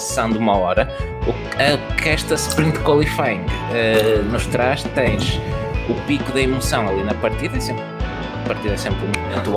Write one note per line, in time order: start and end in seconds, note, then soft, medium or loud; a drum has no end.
0.00 1.19 F#3 medium
0.00 0.54 A3 medium
0.00 0.30 C#4 medium
0.00 1.19 A4 medium
0.09 0.30 B1 medium
0.09 1.20 F#2 medium
0.09 0.21 C#5 medium
0.09 closed hi-hat medium
0.21 0.33 A4 medium
0.31 1.44 C#4 medium
0.31 0.44 C#5 medium
0.31 snare loud
0.31 closed hi-hat medium
0.44 0.55 A4 medium
0.54 1.45 A3 medium
0.54 0.66 E5 medium
0.54 kick medium
0.54 closed hi-hat medium
0.66 0.77 C#5 medium
0.77 0.87 B1 loud
0.77 0.99 C#3 medium
0.77 0.89 E5 medium
0.77 kick loud
0.77 closed hi-hat medium
0.89 1.00 C#5 medium
0.99 1.10 E2 medium
0.99 1.21 B2 medium
0.99 1.23 A4 medium
0.99 kick medium
0.99 closed hi-hat medium
1.11 1.21 B1 medium
1.21 1.32 A1 loud
1.21 2.35 A2 medium
1.21 3.48 A2 medium
1.21 3.47 E3 loud
1.21 3.49 A3 loud
1.21 3.50 C#4 loud
1.21 3.48 E4 loud
1.21 1.34 B4 medium
1.21 kick loud
1.21 ride loud
1.33 1.43 A1 medium
1.33 1.45 G#4 medium
1.45 2.14 C#4 medium
1.45 1.57 B4 medium
1.45 snare soft
1.45 ride medium
1.56 1.76 A1 medium
1.56 1.79 E5 medium
1.67 3.47 E3 medium
1.67 2.35 B4 medium
1.67 snare loud
1.67 ride medium
1.79 1.90 C#5 medium
1.90 2.10 G#1 medium
1.90 2.57 E4 medium
1.90 2.02 E5 medium
1.90 kick medium
1.90 ride medium
2.02 2.14 C#5 medium
2.12 2.32 A1 medium
2.12 3.26 C#4 medium
2.12 2.25 B4 medium
2.12 kick loud
2.12 snare soft
2.12 ride medium
2.25 2.35 A4 medium
2.35 2.45 C#2 medium
2.35 3.03 E2 medium
2.35 2.81 G#4 medium
2.35 2.47 A4 medium
2.35 snare soft
2.35 ride medium
2.46 2.66 E2 medium
2.46 2.70 C#5 medium
2.57 3.46 E4 medium
2.57 snare loud
2.57 ride loud
2.69 2.89 A1 medium
2.69 2.81 A4 medium
2.80 3.46 B4 medium
2.80 2.92 C#5 medium
2.80 kick medium
2.80 ride medium
2.92 3.02 A1 loud
2.92 3.03 E5 medium
3.02 3.22 A2 medium
3.02 3.47 A2 medium
3.02 3.26 A4 medium
3.02 kick loud
3.02 ride medium
3.25 3.49 C#4 medium
3.25 3.37 C#5 medium
3.25 ride medium
3.37 3.47 A4 medium
3.47 3.58 A1 loud
3.47 4.60 A2 medium
3.47 5.74 A2 loud
3.47 5.73 D3 loud
3.47 3.91 F#3 medium
3.47 5.75 A3 loud
3.47 4.19 C#4 medium
3.47 4.15 D4 medium
3.47 5.74 D4 medium
3.47 3.93 F#4 medium
3.47 5.75 F#4 loud
3.47 3.60 B4 loud
3.47 kick loud
3.47 ride loud
3.60 3.69 A1 medium
3.60 3.70 A4 medium
3.71 3.82 C#5 medium
3.71 ride medium
3.82 4.02 A1 medium
3.82 4.04 F#5 medium
3.92 5.71 F#3 medium
3.92 4.60 E4 medium
3.92 snare loud
3.92 ride loud
4.05 4.15 D5 medium
4.15 4.36 C#2 medium
4.15 4.84 D4 medium
4.15 4.27 E5 medium
4.15 kick medium
4.15 ride medium
4.27 4.38 C#5 medium
4.38 4.58 A1 loud
4.38 4.49 B4 medium
4.38 kick loud
4.38 snare soft
4.38 ride loud
4.49 4.59 A4 medium
4.60 4.71 F#2 medium
4.60 5.30 A2 medium
4.60 5.06 F#4 medium
4.60 4.72 A4 medium
4.60 snare soft
4.60 ride medium
4.72 4.92 A1 loud
4.72 4.94 C#5 medium
4.84 5.72 D4 medium
4.84 snare loud
4.84 ride loud
4.95 5.15 A1 medium
4.95 5.06 A4 medium
5.07 5.73 F#4 medium
5.07 5.17 C#5 medium
5.07 kick medium
5.07 snare soft
5.07 ride medium
5.18 5.28 A1 medium
5.18 5.29 E5 medium
5.29 5.49 A2 loud
5.29 5.75 A2 medium
5.29 5.52 A4 medium
5.29 kick loud
5.29 snare soft
5.29 ride loud
5.51 5.72 C#4 medium
5.51 5.63 C#5 medium
5.51 kick medium
5.51 ride medium
5.63 5.74 A4 medium
5.74 5.84 A1 medium
5.74 7.99 A2 loud
5.74 6.88 A2 medium
5.74 8.00 E3 loud
5.74 8.01 A3 loud
5.74 8.01 C#4 loud
5.74 8.01 E4 loud
5.74 5.86 B4 medium
5.74 kick loud
5.74 ride loud
5.86 5.97 A1 medium
5.86 5.97 G#4 medium
5.97 6.66 C#4 medium
5.97 6.08 B4 medium
5.97 snare soft
5.97 ride medium
6.09 6.29 A1 medium
6.09 6.31 E5 medium
6.20 8.02 E3 medium
6.20 6.89 B4 medium
6.20 snare loud
6.20 ride loud
6.31 6.42 C#5 medium
6.42 6.62 G#1 medium
6.42 7.11 E4 medium
6.42 6.53 E5 medium
6.42 kick medium
6.42 snare soft
6.42 ride medium
6.53 6.65 C#5 medium
6.64 6.84 A1 medium
6.64 7.79 C#4 medium
6.64 6.76 B4 medium
6.64 kick loud
6.64 ride medium
6.76 6.87 A4 medium
6.87 6.98 C#2 medium
6.87 7.56 E2 medium
6.87 7.34 G#4 medium
6.87 6.99 A4 medium
6.87 ride medium
6.99 7.19 E2 loud
6.99 7.22 C#5 medium
7.10 7.99 E4 medium
7.10 snare loud
7.10 ride loud
7.21 7.41 A1 medium
7.21 7.33 A4 medium
7.33 8.04 B4 medium
7.33 7.44 C#5 medium
7.33 kick medium
7.33 snare soft
7.33 ride medium
7.44 7.54 A1 loud
7.44 7.56 E5 medium
7.55 7.75 A2 medium
7.55 8.01 A2 medium
7.55 7.78 A4 medium
7.55 kick loud
7.55 ride loud
7.78 7.99 C#4 medium
7.78 7.89 C#5 medium
7.78 ride medium
7.89 8.01 A4 medium
7.99 8.10 A1 loud
7.99 9.14 A2 medium
7.99 9.55 B2 loud
7.99 9.55 F#3 loud
7.99 8.44 F#3 medium
7.99 8.23 A3 medium
7.99 9.55 B3 loud
7.99 9.55 D4 medium
7.99 9.55 F#4 loud
7.99 8.11 B4 medium
7.99 kick loud
7.99 ride loud
8.04 8.68 D4 medium
8.04 8.45 F#4 medium
8.11 8.22 A1 medium
8.11 8.22 G#4 medium
8.22 8.91 A3 medium
8.22 8.33 B4 medium
8.22 snare soft
8.22 ride medium
8.33 8.54 A1 medium
8.33 8.56 D5 medium
8.45 9.55 F#3 medium
8.45 9.14 F#4 medium
8.45 snare loud
8.45 ride loud
8.57 8.67 B4 medium
8.68 8.88 A1 medium
8.68 9.37 D4 medium
8.68 8.79 D5 medium
8.68 kick medium
8.68 ride medium
8.79 8.90 C#5 medium
8.91 9.11 A1 medium
8.91 9.55 A3 medium
8.91 9.02 B4 medium
8.91 kick loud
8.91 ride loud
9.02 9.12 A4 medium
9.13 9.24 E2 medium
9.13 9.55 A2 medium
9.13 9.55 E4 medium
9.13 9.25 A4 medium
9.13 snare soft
9.13 ride medium
9.24 9.45 F#2 medium
9.24 9.47 C#5 medium
9.36 9.55 D4 medium
9.36 snare loud
9.36 ride loud
9.47 9.55 A1 medium
9.47 9.55 B4 medium